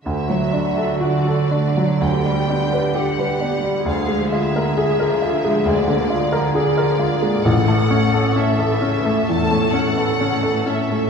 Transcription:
<<
  \new Staff \with { instrumentName = "Violin section" } { \time 4/4 \key d \major \tempo 4 = 66 e''4 d''4 g''4 fis''4 | f''8 e''4. d''4 d''4 | fis''4 e''4 a''8 fis''4 e''8 | }
  \new Staff \with { instrumentName = "Grand piano" } { \time 4/4 \key d \major d,16 fis16 d'16 a'16 fis'16 a'16 d'16 fis16 d,16 g16 d'16 b'16 g'16 b'16 d'16 g16 | d,16 aes16 f'16 bes'16 aes'16 bes'16 f'16 aes16 d,16 d16 f'16 bes'16 aes'16 bes'16 f'16 aes16 | a,,16 a16 cis'16 a'16 cis'16 a'16 cis'16 a16 e,16 a16 cis'16 a'16 cis'16 a'16 cis'16 a16 | }
  \new Staff \with { instrumentName = "Viola section" } { \clef bass \time 4/4 \key d \major << { fis'2 g'2 | aes'1 | a'1 | } \\ { d16 fis16 a16 fis16 d16 fis16 a16 fis16 d16 g16 b16 g16 d16 g16 b16 g16 | d16 f16 aes16 bes16 aes16 f16 d16 f16 aes16 bes16 aes16 f16 d16 f16 aes16 bes16 | cis16 e16 a16 cis'16 a16 e16 cis16 e16 a16 cis'16 a16 e16 cis16 e16 a16 cis'16 | } >> }
  \new Staff \with { instrumentName = "Cello section" } { \clef bass \time 4/4 \key d \major d1 | d1 | a,1 | }
>>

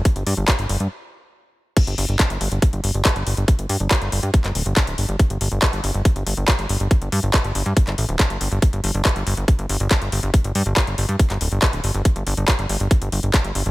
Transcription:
<<
  \new Staff \with { instrumentName = "Analog synth bass" } { \clef bass \time 4/4 \key c \dorian \tempo 4 = 140 r16 g,,16 g,16 g,,16 r16 g,,16 g,,16 g,16 r2 | r16 g,,16 g,,16 g,,16 r16 g,,16 g,,16 g,,16 r16 g,,16 g,,16 g,,16 r16 g,,16 g,,16 g,,16 | r16 g,,16 g,16 g,,16 r16 g,,16 g,,16 g,16 r16 g,,16 d,,16 g,,16 r16 d,,16 g,,16 g,,16 | r16 g,,16 g,,16 g,,16 r16 g,,16 g,,16 g,,16 r16 g,,16 g,,16 g,,16 r16 g,,16 g,,16 g,,16 |
r16 g,,16 g,16 g,,16 r16 g,,16 g,,16 g,16 r16 g,,16 a,,16 d,,16 r16 g,,16 g,,16 g,,16 | r16 g,,16 g,,16 g,,16 r16 g,,16 g,,16 g,,16 r16 g,,16 g,,16 g,,16 r16 g,,16 g,,16 g,,16 | r16 g,,16 g,16 g,,16 r16 g,,16 g,,16 g,16 r16 g,,16 d,,16 g,,16 r16 d,,16 g,,16 g,,16 | r16 g,,16 g,,16 g,,16 r16 g,,16 g,,16 g,,16 r16 g,,16 g,,16 g,,16 r16 g,,16 g,,16 g,,16 | }
  \new DrumStaff \with { instrumentName = "Drums" } \drummode { \time 4/4 <hh bd>16 hh16 hho16 hh16 <hc hh bd>16 hh16 hho16 hh16 r4 r4 | <cymc hh bd>16 hh16 hho16 hh16 <hc hh bd>16 hh16 hho16 hh16 <hh bd>16 hh16 hho16 hh16 <hc hh bd>16 hh16 hho16 hh16 | <hh bd>16 hh16 hho16 hh16 <hc hh bd>16 hh16 hho16 hh16 <hh bd>16 <hc hh>16 hho16 hh16 <hc hh bd>16 hh16 hho16 hh16 | <hh bd>16 hh16 hho16 hh16 <hc hh bd>16 hh16 hho16 hh16 <hh bd>16 hh16 hho16 hh16 <hc hh bd>16 hh16 hho16 hh16 |
<hh bd>16 hh16 hho16 hh16 <hc hh bd>16 hh16 hho16 hh16 <hh bd>16 <hc hh>16 hho16 hh16 <hc hh bd>16 hh16 hho16 hh16 | <hh bd>16 hh16 hho16 hh16 <hc hh bd>16 hh16 hho16 hh16 <hh bd>16 hh16 hho16 hh16 <hc hh bd>16 hh16 hho16 hh16 | <hh bd>16 hh16 hho16 hh16 <hc hh bd>16 hh16 hho16 hh16 <hh bd>16 <hc hh>16 hho16 hh16 <hc hh bd>16 hh16 hho16 hh16 | <hh bd>16 hh16 hho16 hh16 <hc hh bd>16 hh16 hho16 hh16 <hh bd>16 hh16 hho16 hh16 <hc hh bd>16 hh16 hho16 hh16 | }
>>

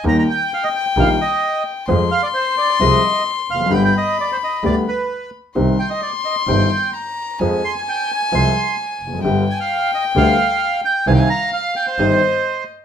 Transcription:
<<
  \new Staff \with { instrumentName = "Violin" } { \time 4/4 \key c \minor \tempo 4 = 131 g''1 | c'''1 | b''2.~ b''8 r8 | c'''2. bes''4 |
aes''1 | g''1 | f''2 ees''4. r8 | }
  \new Staff \with { instrumentName = "Bandoneon" } { \time 4/4 \key c \minor bes''16 bes''16 g''8 f''16 ees''16 g''8 f''8 ees''4 r8 | r8 f''16 d''16 c''8 d''8 ees''4 r8 f''8 | g''16 g''16 ees''8 d''16 c''16 ees''8 d''8 b'4 r8 | r8 g''16 ees''16 d''8 ees''8 g''4 r4 |
r8 c'''16 aes''16 g''8 aes''8 c'''4 r4 | r8 aes''16 f''8. ees''8 f''4. g''8 | aes''32 g''32 aes''16 bes''8 f''8 g''16 c''4.~ c''16 r8 | }
  \new Staff \with { instrumentName = "Upright piano" } { \clef bass \time 4/4 \key c \minor <ees, ees g bes g'>8 r4. <bes,, bes, ees g bes g'>8 r4. | <f, f aes c' aes'>8 r4. <c, c f aes c' aes'>8 r4 r32 e,32 f,32 fis,32 | <g,, g, d g b g'>8 r4. <d, d g b g'>8 r4. | <c, c ees g c' g'>8 r4. <g,, g, ees g c' g'>8 r4. |
<f, f aes c' aes'>8 r4. <c, c f aes c' aes'>8 r4 r32 e,32 f,32 fis,32 | <g,, g, d g b g'>8 r4. <d, d g b g'>8 r4. | <c, c ees g c' g'>8 r4. <g,, g, ees g c' g'>8 r4. | }
  \new Staff \with { instrumentName = "Double bass" } { \clef bass \time 4/4 \key c \minor ees,8 r4. bes,,8 r4. | f,8 r4. c,8 r4 f,,8 | g,,8 r4. d,8 r4. | c,8 r4. g,,8 r4. |
f,8 r4. c,8 r4 f,,8 | g,,8 r4. d,8 r4. | c,8 r4. g,,8 r4. | }
>>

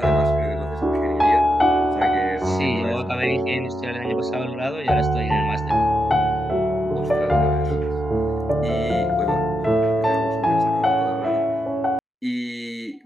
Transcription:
<<
  \new Staff \with { instrumentName = "Grand piano" } { \time 3/4 \key d \lydian \tempo 4 = 75 << { e''4. gis''8 fis''8 fis''8~ | fis''2 r4 | fis''8 a''8 gis''8 fis''8 e''8. d''16 | f''2~ f''8 r8 |
e''8 a''8 gis''8 fis''8 e''8. fis''16 | } \\ { r2. | r2. | r2. | r4. d''16 e''16 f''16 f''16 a''8 |
r2. | } >> }
  \new Staff \with { instrumentName = "Grand piano" } { \clef bass \time 3/4 \key d \lydian d,4 <d' e' fis'>4 <d' e' fis'>4 | fis,4 <a cis' fis'>4 <a cis' fis'>4 | d,8 d8 a,8 d8 fis8 d8 | d,8 d8 a,8 d8 f8 d8 |
a,8 cis'8 e8 cis'8 e'8 cis'8 | }
>>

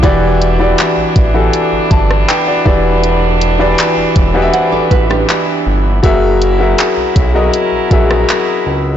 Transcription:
<<
  \new Staff \with { instrumentName = "Nylon-string guitar" } { \time 4/4 \key e \minor \tempo 4 = 80 r1 | r2 <c'' fis''>16 <a' d''>16 <fis' b'>16 <d' g'>4~ <d' g'>16 | r1 | }
  \new Staff \with { instrumentName = "Grand piano" } { \time 4/4 \key e \minor << { r2 r8 a''8 <b' g''>16 <fis' d''>8 r16 | r1 | r1 | } \\ { <e e' fis' g' d''>8. <e e' fis' g' d''>4 <e e' fis' g' a'>8. r4 <e e' fis' g' b' d''>8~ | <e e' fis' g' b' d''>8 r16 <e e' fis' g' b' d''>4 <e e' fis' g' b' dis'' e''>4.~ <e e' fis' g' b' dis'' e''>16 r8 | <fis fis' gis' ais' e''>8. <fis fis' gis' ais' e''>4 <fis fis' gis' ais' dis''>8. <fis fis' gis' ais' e''>4~ <fis fis' gis' ais' e''>16 r16 | } >> }
  \new Staff \with { instrumentName = "French horn section" } { \time 4/4 \key e \minor << { <e b e'>1~ | <e b e'>1 | <fis cis' e' gis'>1 | } \\ { <g d'>2.~ <g d'>8 g8~ | g1 | ais'1 | } >> }
  \new Staff \with { instrumentName = "Analog synth bass" } { \clef bass \time 4/4 \key e \minor e,,4 r16 a,,16 a,,8 r16 g,,16 g,,8 r8 e,,8~ | e,,4 r16 e,,16 e,,8 r16 a,,16 a,,8 r8 g,,8 | fis,,4 r16 b,,16 b,,8 r16 ais,,16 ais,,8 r8 cis,8 | }
  \new DrumStaff \with { instrumentName = "Drums" } \drummode { \time 4/4 <hh bd>8 hh8 <hc hh>8 <hh bd>8 hh8 <hh bd>16 ss16 <hc hh>8 bd8 | hh8 hh8 <hc hh>8 <hh bd>8 hh8 <hh bd>16 ss16 <hc hh>4 | <hh bd>8 hh8 <hc hh>8 <hh bd>8 hh8 <hh bd>16 ss16 <hc hh>4 | }
>>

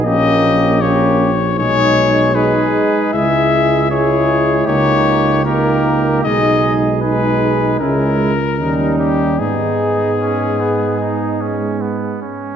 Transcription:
<<
  \new Staff \with { instrumentName = "Trumpet" } { \time 4/4 \key gis \minor \tempo 4 = 76 dis''4 des''4 cis''4 b'4 | e''4 cis''4 cis''4 ais'4 | dis''8 r8 b'4 ais'4. g'8 | gis'2. r4 | }
  \new Staff \with { instrumentName = "Trumpet" } { \time 4/4 \key gis \minor g'4 g'8 r8 gis'4 gis'4 | gis'4 gis'4 g'4 g'4 | gis'4 gis'4 e'8 r8 dis'4 | dis'4 cis'8 b8 dis'8 cis'8 b8 cis'8 | }
  \new Staff \with { instrumentName = "French horn" } { \time 4/4 \key gis \minor des'4 des'8 r8 dis'4 dis'4 | e'4 e'4 dis'4 dis'4 | dis'4 dis'4 cis'8 r8 cis'4 | b2.~ b8 r8 | }
  \new Staff \with { instrumentName = "Trombone" } { \clef bass \time 4/4 \key gis \minor bes4 bes8 r8 gis4 gis4 | gis4 gis4 ais4 ais4 | gis4 gis4 gis8 r8 g4 | gis2.~ gis8 r8 | }
  \new Staff \with { instrumentName = "Tuba" } { \clef bass \time 4/4 \key gis \minor bes,,2 b,,4. r8 | cis,2 cis,2 | b,,2 cis,4 dis,4 | gis,2.~ gis,8 r8 | }
>>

